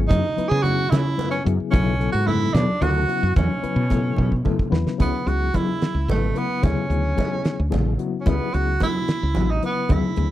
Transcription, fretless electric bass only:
0.10 F#2
0.38 muted fretless electric bass stroke
0.51 C#3
0.92 C#3
1.46 F#2
1.60 muted fretless electric bass stroke
1.73 B1
2.14 G#2
2.54 B2
2.82 D2
3.23 F#2
3.36 E2
3.64 muted fretless electric bass stroke
3.76 B2
4.18 B2
4.72 E2
4.87 muted fretless electric bass stroke
5.00 C#2
5.27 C#2
5.95 C#2
6.08 G#1
6.63 D2
6.90 D2
7.60 D2
7.73 A1
8.26 C#2
8.54 C#2
9.23 C#2
9.36 A1
9.90 D2
10.17 D2

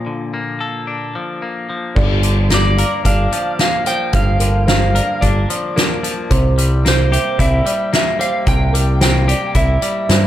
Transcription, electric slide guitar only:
2.54 D5
3.06 F5
3.61 F5
3.87 G5
4.15 F5
4.69 F5
5.21 D5
6.88 C5
7.41 E5
7.95 E5
8.21 F5
8.48 G5
9.03 G5
9.57 E5

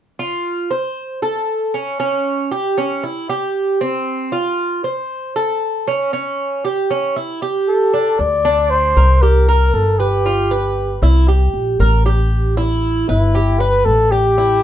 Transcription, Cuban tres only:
0.19 F4
0.70 C5
1.22 A4
1.74 C#4
2.00 C#4
2.51 G4
2.78 C#4
3.04 E4
3.29 G4
3.81 C4
4.32 F4
4.84 C5
5.36 A4
5.88 C#4
6.13 C#4
6.64 G4
6.91 C#4
7.16 E4
7.42 G4
7.94 D4
8.45 D4
8.97 A#4
9.23 G4
9.49 A#4
10.00 B4
10.26 F4
10.51 B4
11.03 E4
11.28 G4
11.80 A#4
12.06 G4
12.57 E4
13.09 B4
13.35 G4
13.60 B4
14.12 G4
14.38 E4

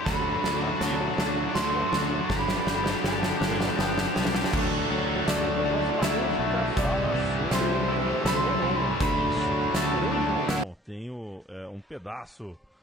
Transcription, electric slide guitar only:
0.05 B5
0.80 A5
1.54 C6
2.29 B5
3.04 A5
3.79 G5
5.29 D5
6.03 E5
6.78 D5
7.53 C5
8.27 C6
8.75 B5
9.02 B5
9.77 A5
10.50 F#5

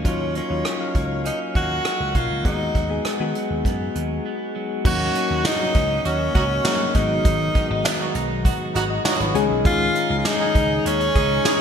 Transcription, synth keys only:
0.05 F#3 C#4 D#4 F4
0.50 F#3 C#4 D#4 F4
0.79 F#3 C#4 D#4 F5
2.45 G#3 B3 D#4 F#4
2.89 G#3 B3 D#4 G#4
3.20 G#3 B3 D#4 F#4
4.85 F#3 A#3 C#4 D#4 F#4
6.65 F#3 A#3 C#4 D#4 F#4
6.95 F#3 G#3 B3 D#4 F#4
8.90 F#4 D#5
9.05 F4 C#5
9.20 D#4 B4
9.34 D#3 G#3 C#4 D#4 G#4
11.45 D#3 G#3 C#4 D#4 G#4

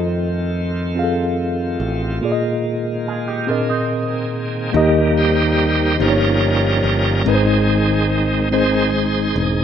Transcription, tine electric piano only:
Already playing: C4 F4 A4 D#5
0.95 C4 F4 G#4 F5
1.04 A4
2.21 A#2 A#3 F4 G#4 D5
2.32 D#5
3.47 A#2 C4 G#4 A#4
3.51 D#5
4.72 D#3 A#3 D#4 G4
4.77 D#5
5.99 G2 A#3 D#4 G4 C5
6.09 C#5
7.25 G#2 G#3 C4 D#4 B4
7.35 C5
8.50 G#3 C4 D#4 C5

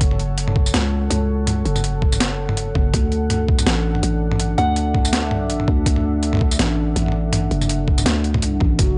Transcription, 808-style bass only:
0.01 F#1
0.74 C#2
1.10 C#2
1.65 F#1
2.75 F#1
2.94 D2
3.67 A1
4.03 A1
4.58 D2
5.68 D2
5.86 D2
6.59 A1
6.96 A1
7.51 F#1
8.06 D2
8.61 A1
8.79 F#1

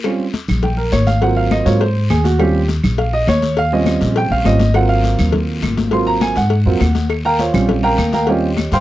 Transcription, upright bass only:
0.49 A#1
0.93 G#1
1.66 G#2
2.10 D#2
2.84 A#1
3.27 D#2
4.01 A#1
4.30 A#1
4.46 G#1
5.19 D#2
5.63 G#1
6.37 G#2
6.66 F2
6.81 D#2
7.54 A#1
7.98 D#2
8.72 G2

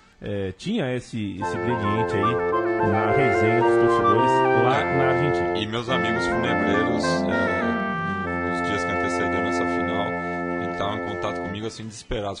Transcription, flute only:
1.42 A5
1.70 A#5
1.84 C6
1.97 A5
2.23 D6
2.53 C6
2.79 A5
2.93 G5
3.05 F5
3.61 A#5
3.88 C6
4.03 D6
4.16 A#5
4.45 G5
4.72 F5
5.89 F5
7.01 E5
8.25 F5

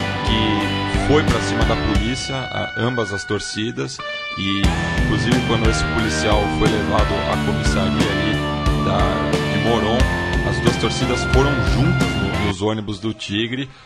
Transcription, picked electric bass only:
Already playing: G1
0.27 G1
0.94 G1
1.61 D2
4.64 E2
4.98 D2
5.65 D#2
6.32 D#2
6.99 D2
7.66 D2
8.32 D2
8.67 D2
9.00 D2
9.67 D2
10.01 F2
10.33 D2
11.02 C2
11.67 C2
12.34 E2

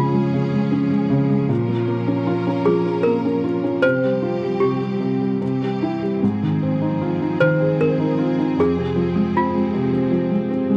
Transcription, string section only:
Already playing: F3 C#4 G#4
1.49 C#4 A#4
3.83 C4 G4
5.42 E3 C4 G4
6.23 F3 G#4
8.59 F3

